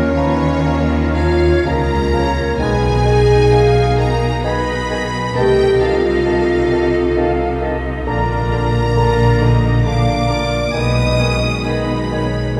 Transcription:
Already playing: D#2 D#3 A#3 C#4 F4 A#4 C#5
0.16 F3 B4 A#5
0.64 F3 A#4 A#5
1.14 F3 F4 C#5 F5 A#5
1.65 C#2 C#3 F3 A#3 F4 A#4 D#5 A#5
2.13 F3 C#5 A#5
2.59 B1 B2 D#3 G#3 D#4 G#4 B4 G#5
3.05 D#3 D#5 G#5
3.51 D#3 F5 G#5
3.97 D#3 A#4 G#5 A#5
4.43 D#3 D#4 G#4 B4 D#5 G#5 B5
4.89 D#3 G#5
5.34 C2 C3 D#3 A3 D#4 G4 A4 D#5 G5 A5
5.80 D#3 F4 F5 A5
6.25 D#3 A5
6.71 D#3 A5
7.16 D#3 F5 A5
7.61 D#3 D#5 A5
8.06 A#1 A#2 D3 A#3 D4 F4 A#4 D5 A#5
8.52 D3 A#5
8.97 D3 D4 F4 D5 A#5
9.41 D3 D#4 D#5 A#5
9.84 D3 D4 F5 A#5 D6
9.89 D5
10.27 D3 F4 D5 A#5
10.71 D#3 G#3 B3 D#4 B4 G#5
10.75 B1 B2 D#5 D#6
11.19 D#3 C#4 G#5
11.63 D#3 B3 D#4 B4 D#5 G#5 B5
12.11 D#3 C#5 G#5
12.55 D#3 D#5

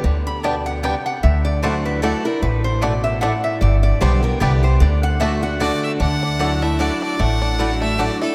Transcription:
0.04 D2 D3
0.27 B5
0.43 B2 G3 B3 D4 G4 D5 G5 A5
0.66 F#5
0.83 C3 G3 B3 D4 G4 D5 G5
1.06 F#5
1.23 D2 D3 E5
1.45 D5
1.62 F#3 A3 D4 E4 C5 D5 F#5
1.85 B4
2.02 F#3 A3 D4 E4 A4 D5 F#5
2.25 D4 E4 A#4
2.42 A1 A2 B4
2.64 C5
2.81 B2 A3 D4 E4 D5 F#5
3.04 E5
3.21 A2 A3 D4 E4 D5 F#5
3.44 E5
3.61 G1 G2 D5
3.83 D5
4.01 B1 D3 G3 B3 D4 G4 C5 D5 G5
4.23 B3 G4 A#4
4.40 C2 D3 G3 B3 D4 G4 B4 D5 G5
4.63 B3 G4 C5
4.80 D2 D3 D5
5.03 F#5
5.20 D3 A3 D4 F#4 D5 E5 A5
5.42 D4 F#4 F#5
5.60 D3 A3 D4 F#4 D5 A5
5.84 E5
6.00 D2 D3 D4 F#5
6.23 D4
6.39 F#3 A3 D4 E4 D5 F#5
6.62 A3 D4 E4 E5
6.79 F#3 A3 D4 E4 D5 F#5
7.02 D4 D5
7.19 A1 A2 A3 F#5
7.42 D4
7.58 F#3 A3 D4 E4 D5 F#5
7.82 A3 E5
7.98 F#3 A3 D4 E4 D5 F#5
8.21 A3 D4 E4 A4

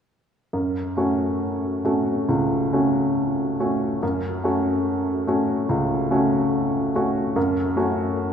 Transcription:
0.53 F#2
0.97 A3 C#4 F#4
1.85 A3 C#4 F#4
2.29 C#2
2.73 A3 C#4 F#4
3.60 A3 C#4 F#4
4.03 F#2
4.44 A3 C#4 F#4
5.27 A3 C#4 F#4
5.69 C#2
6.11 A3 C#4 F#4
6.95 A3 C#4 F#4
7.36 F#2
7.76 A3 C#4 F#4

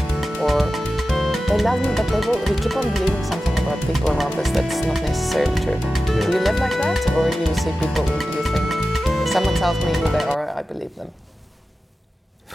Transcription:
Already playing: E3 A3 D4 F#4
0.09 D2 A4, kick, ride, muted conga
0.23 cross-stick
0.34 muted fingered electric bass stroke, ride, muted conga
0.48 A1, kick, cross-stick, ride
0.60 kick, ride, high conga
0.72 E3 A3 D4 A4, cross-stick
0.84 A1 D4, ride
0.98 kick, cross-stick, ride
1.08 D2 E3 A3 D4 F#4 C5, kick, ride, muted conga
1.34 B4, cross-stick, ride, high conga
1.47 F#2 E3 A3 D4 F#4, kick, ride
1.59 kick, cross-stick, ride, high conga
1.83 G1 E3 A3 D4 F#4, ride, muted conga
1.97 kick, cross-stick, ride
2.08 G1 A4, kick, ride, muted conga
2.23 cross-stick
2.33 G4, muted fingered electric bass stroke, ride, muted conga
2.46 D2, kick, cross-stick, ride
2.58 A4, kick, ride
2.71 E3 A3 D4 F#4, cross-stick
2.82 D2 D4 F#4 G4, ride
2.96 kick, cross-stick, ride
3.06 G1 E3 A3 D4 F#4, kick, ride, muted conga, high conga
3.32 cross-stick, ride
3.37 B4
3.46 B1 E3 A3 D4 F#4, kick, ride
3.57 kick, cross-stick, ride, high conga
3.70 high conga
3.81 B1 D4 F#4, ride, low conga
3.95 kick, cross-stick, ride, low conga
4.05 E1 E3 A3 D4 E4 F#4, kick, ride, muted conga
4.20 cross-stick
4.30 muted fingered electric bass stroke, ride, muted conga
4.45 B1, kick, cross-stick, ride
4.55 kick, ride, high conga
4.71 E3 A3 D4 F#4, cross-stick
4.82 B1 D4 F#4, ride
4.96 kick, cross-stick, ride
5.06 E1 E3 A3 D4 F#4, kick, ride, muted conga
5.31 cross-stick, ride, high conga
5.46 G1 E3 A3 D4 F#4, kick, ride
5.55 kick, cross-stick, ride, high conga
5.81 C2 E3 A3 D4 F#4, ride, muted conga
5.95 kick, cross-stick, ride
6.07 C2 A4, kick, ride, muted conga
6.21 cross-stick
6.32 B4, muted fingered electric bass stroke, ride, muted conga
6.45 G2, kick, cross-stick, ride
6.57 kick, ride
6.71 E3 A3 D4 G4, cross-stick
6.82 G2 D4 F#4, ride
6.96 kick, cross-stick, ride
7.06 C2 E3 A3 D4 F#4, kick, ride, muted conga, high conga
7.32 cross-stick, ride
7.46 E2 E3 A3 D4 F#4, kick, ride
7.57 A5, kick, cross-stick, ride, high conga
7.81 D2 E3 A3 D4 F#4, ride, muted conga, high conga
7.95 kick, cross-stick, ride
8.07 D2 A4, kick, ride, muted conga
8.20 cross-stick
8.30 muted fingered electric bass stroke, ride, muted conga
8.45 A1, kick, cross-stick, ride
8.56 kick, ride, high conga
8.68 E3 A3 D4 E4, cross-stick
8.78 A1 D4 E4
8.83 ride
8.95 kick, cross-stick, ride
9.04 D2 E3 A3 D4 E4 C5, kick, ride, muted conga
9.26 B4
9.30 cross-stick, ride, high conga
9.44 A1 E3 A3 D4 F#4, kick, ride
9.55 kick, cross-stick, ride, high conga
9.80 G1 E3 A3 D4 F#4, ride, muted conga
9.94 kick, cross-stick, ride
10.02 G1 A4, kick, muted conga
10.06 ride
10.20 cross-stick
10.27 B4, muted fingered electric bass stroke
10.31 ride, muted conga

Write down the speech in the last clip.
or they love me, but they will. We keep on believing something about people around us that's not necessarily true. Yeah. Do you live like that, or you see people you think, if someone tells me who they are, I believe them?